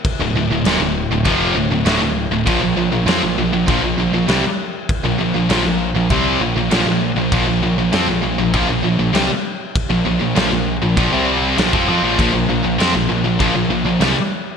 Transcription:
<<
  \new Staff \with { instrumentName = "Distorted electric guitar" } { \clef bass \time 4/4 \key bes \lydian \tempo 4 = 99 r16 <d, a,>16 <d, a,>16 <d, a,>16 <ees, bes,>16 <d, a,>8 <d, a,>16 <f, c f>8 <d, a,>16 <d, a,>16 <d, a,>16 <d, a,>8 <d, a,>16 | <bes, f>16 <bes, f>16 <bes, f>16 <bes, f>16 <f c'>16 <bes, f>16 <bes, f>16 <bes, f>16 <bes, f>16 <bes, f>16 <bes, f>16 <bes, f>16 <c g>16 r8. | r16 <bes, f>16 <bes, f>16 <bes, f>16 <bes, f>16 <bes, f>8 <bes, f>16 <c g c'>8 <bes, f>16 <bes, f>16 <bes, f>16 <bes, f>8 <bes, f>16 | <bes, f>16 <bes, f>16 <bes, f>16 <bes, f>16 <f c'>16 <bes, f>16 <bes, f>16 <bes, f>16 <bes, f>16 <bes, f>16 <bes, f>16 <bes, f>16 <c g>16 r8. |
r16 <bes, f>16 <bes, f>16 <bes, f>16 <bes, f>16 <bes, f>8 <bes, f>16 <bes, f>16 <c g c'>8. <bes, f>16 <f c'>16 <f c'>16 <bes, f>16 | <bes, f>16 <bes, f>16 <bes, f>16 <bes, f>16 <f c'>16 <bes, f>16 <bes, f>16 <bes, f>16 <bes, f>16 <bes, f>16 <bes, f>16 <bes, f>16 <c g>16 r8. | }
  \new Staff \with { instrumentName = "Distorted electric guitar" } { \clef bass \time 4/4 \key bes \lydian r16 <d, a,>16 <d, a,>16 <d, a,>16 <ees, bes,>16 <d, a,>8 <d, a,>16 <f, c f>8 <d, a,>16 <d, a,>16 <d, a,>16 <d, a,>8 <d, a,>16 | <bes, f>16 <bes, f>16 <bes, f>16 <bes, f>16 <f c'>16 <bes, f>16 <bes, f>16 <bes, f>16 <bes, f>16 <bes, f>16 <bes, f>16 <bes, f>16 <c g>16 r8. | r16 <bes, f>16 <bes, f>16 <bes, f>16 <bes, f>16 <bes, f>8 <bes, f>16 <c g c'>8 <bes, f>16 <bes, f>16 <bes, f>16 <bes, f>8 <bes, f>16 | <bes, f>16 <bes, f>16 <bes, f>16 <bes, f>16 <f c'>16 <bes, f>16 <bes, f>16 <bes, f>16 <bes, f>16 <bes, f>16 <bes, f>16 <bes, f>16 <c g>16 r8. |
r16 <bes, f>16 <bes, f>16 <bes, f>16 <bes, f>16 <bes, f>8 <bes, f>16 <bes, f>16 <c g c'>8. <bes, f>16 <f c'>16 <f c'>16 <bes, f>16 | <bes, f>16 <bes, f>16 <bes, f>16 <bes, f>16 <f c'>16 <bes, f>16 <bes, f>16 <bes, f>16 <bes, f>16 <bes, f>16 <bes, f>16 <bes, f>16 <c g>16 r8. | }
  \new Staff \with { instrumentName = "Distorted electric guitar" } { \clef bass \time 4/4 \key bes \lydian r16 <d, a,>16 <d, a,>16 <d, a,>16 <ees, bes,>16 <d, a,>8 <d, a,>16 <f, c f>8 <d, a,>16 <d, a,>16 <d, a,>16 <d, a,>8 <d, a,>16 | <bes, f>16 <bes, f>16 <bes, f>16 <bes, f>16 <f c'>16 <bes, f>16 <bes, f>16 <bes, f>16 <bes, f>16 <bes, f>16 <bes, f>16 <bes, f>16 <c g>16 r8. | r16 <bes, f>16 <bes, f>16 <bes, f>16 <bes, f>16 <bes, f>8 <bes, f>16 <c g c'>8 <bes, f>16 <bes, f>16 <bes, f>16 <bes, f>8 <bes, f>16 | <bes, f>16 <bes, f>16 <bes, f>16 <bes, f>16 <f c'>16 <bes, f>16 <bes, f>16 <bes, f>16 <bes, f>16 <bes, f>16 <bes, f>16 <bes, f>16 <c g>16 r8. |
r16 <bes, f>16 <bes, f>16 <bes, f>16 <bes, f>16 <bes, f>8 <bes, f>16 <bes, f>16 <c g c'>8. <bes, f>16 <f c'>16 <f c'>16 <bes, f>16 | <bes, f>16 <bes, f>16 <bes, f>16 <bes, f>16 <f c'>16 <bes, f>16 <bes, f>16 <bes, f>16 <bes, f>16 <bes, f>16 <bes, f>16 <bes, f>16 <c g>16 r8. | }
  \new Staff \with { instrumentName = "Picked electric bass" } { \clef bass \time 4/4 \key bes \lydian r16 d,,16 d,,16 d,,16 ees,,16 d,,8 d,,16 f,,8 d,,16 d,,16 d,,16 d,,8 d,,16 | bes,,16 bes,,16 bes,,16 bes,,16 f,16 bes,,16 bes,,16 bes,,16 bes,,16 bes,,16 bes,,16 bes,,16 c,16 r8. | r16 bes,,16 bes,,16 bes,,16 bes,,16 bes,,8 bes,,16 c,8 bes,,16 bes,,16 bes,,16 bes,,8 bes,,16 | bes,,16 bes,,16 bes,,16 bes,,16 f,16 bes,,16 bes,,16 bes,,16 bes,,16 bes,,16 bes,,16 bes,,16 c,16 r8. |
r16 bes,,16 bes,,16 bes,,16 bes,,16 bes,,8 bes,,16 bes,,16 c,8. bes,,16 f,16 f,16 bes,,16 | bes,,16 bes,,16 bes,,16 bes,,16 f,16 bes,,16 bes,,16 bes,,16 bes,,16 bes,,16 bes,,16 bes,,16 c,16 r8. | }
  \new DrumStaff \with { instrumentName = "Drums" } \drummode { \time 4/4 <cymc bd>4 <cymc sn>4 <cymc bd>4 <cymc sn>4 | <cymc bd>4 <cymc sn>4 <cymc bd>4 <cymc sn>4 | <cymc bd>4 <cymc sn>4 <cymc bd>4 <cymc sn>4 | <cymc bd>4 <cymc sn>4 <cymc bd>4 <cymc sn>4 |
<cymc bd>4 <cymc sn>4 <cymc bd>4 <cymc sn>16 bd8. | <cymc bd>4 <cymc sn>4 <cymc bd>4 <cymc sn>4 | }
>>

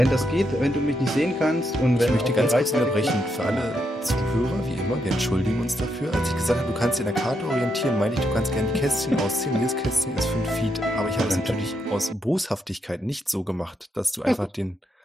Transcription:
<<
  \new Staff \with { instrumentName = "Grand piano" } { \time 6/8 \key e \minor \tempo 4. = 59 b'2~ b'8 r8 | c''8 d''8 d''8 fis''8 e''8 d''8 | b'2~ b'8 r8 | b'8 d''8 d''8 fis''8 e''8 d''8 |
c''2~ c''8 r8 | c''8 e''8 e''2 | }
  \new Staff \with { instrumentName = "French horn section" } { \time 6/8 \key e \minor g'2. | a'2~ a'8 r8 | g'4 g'8 fis'4 r8 | g'2. |
a'4 g'2 | e'2~ e'8 r8 | }
  \new Staff \with { instrumentName = "Upright piano" } { \time 6/8 \key e \minor <b e' g'>8 <b e' g'>8 <b e' g'>8 <b e' g'>8 <b e' g'>8 <b e' g'>8 | <c' e' a'>8 <c' e' a'>8 <c' e' a'>8 <c' e' a'>8 <c' e' a'>8 <c' e' a'>8 | <b e' g'>8 <b e' g'>8 <b e' g'>8 <b dis' fis'>8 <b dis' fis'>8 <b dis' fis'>8 | <g e' fis'>8 <g e' fis'>8 <g e' fis'>8 <g e' fis'>8 <g e' fis'>8 <g e' fis'>8 |
<c' e' g'>8 <c' e' g'>8 <c' e' g'>8 <c' e' g'>8 <c' e' g'>8 <c' e' g'>8 | <c' e' a'>8 <c' e' a'>8 <c' e' a'>8 <c' e' a'>8 <c' e' a'>8 <c' e' a'>8 | }
  \new Staff \with { instrumentName = "Clean electric guitar" } { \time 6/8 \key e \minor <g, d e g b e'>4 <e g b e'>8 <g, d e g b e'>4 <e g b e'>8 | <a, e a c' e'>4 <e a c' e'>8 <a, e a c' e'>4 <a c' e'>8 | <b, e g b e'>4 <e g b e'>8 <b, fis b dis' fis'>4 <b dis' fis'>8 | <e, b, e g b>4 <e g b>8 <e, b, e g b>4 <e g b>8 |
<c e g c' e'>4 <e g c' e'>8 <c e g c' e'>4 <g c' e'>8 | <a, e a c' e'>4 <e a c' e'>8 <a, e a c' e'>4 <a c' e'>8 | }
  \new Staff \with { instrumentName = "Fingered electric bass" } { \clef bass \time 6/8 \key e \minor g,,2. | a,,2. | b,,4. b,,4 r8 | e,2. |
c,2. | a,,2. | }
  \new DrumStaff \with { instrumentName = "Drums" } \drummode { \time 6/8 <bd cymr>8 cymr8 cymr8 <cymr sn>8 cymr8 <bd cymr>8 | <bd cymr>8 cymr8 cymr8 <cymr sn>8 cymr8 cymr8 | <bd cymr>8 cymr8 cymr8 <cymr sn>8 cymr8 <bd cymr>8 | <bd cymr>8 cymr8 cymr8 <cymr sn>8 cymr8 cymr8 |
<bd cymr>8 cymr8 cymr8 <cymr sn>8 cymr8 <bd cymr>8 | <bd cymr>8 cymr8 cymr8 <cymr sn>8 cymr8 cymr8 | }
>>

